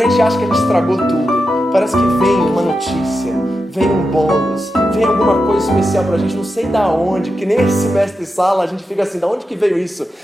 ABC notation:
X:1
M:4/4
L:1/8
Q:"Swing" 1/4=127
K:G
V:1 name="Grand piano"
[Bb]2 [dd']2 [ee'] [dd'] [Bb]2 | [dd'] [Bb] [Aa] [Gg]4 z | [^A^a]2 [^c^c']2 [ee'] [dd'] [Bb] [=A=a] | [Gg]6 z2 |
[G,,D,B,DGB] z6 z |]
V:2 name="Grand piano" clef=bass
[G,,B,]2 [A,,C]2 [B,,D]2 [C,E]2 | [B,,,B,,]2 [G,B,D]2 [C,,C,]2 [G,B,E]2 | [^C,,^C,]2 [G,^CE]2 [D,,D,G,B,D]2 [D,,D,F,=CE]2 | [G,,,G,,]2 [G,B,D]2 [D,,D,]2 [G,B,D]2 |
z8 |]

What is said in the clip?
a gente acha que a gente estragou tudo, parece que vem uma notícia, vem um bônus, vem alguma coisa especial para a gente, não sei da onde, que nem esse mestre sala, a gente fica assim, da onde que veio isso?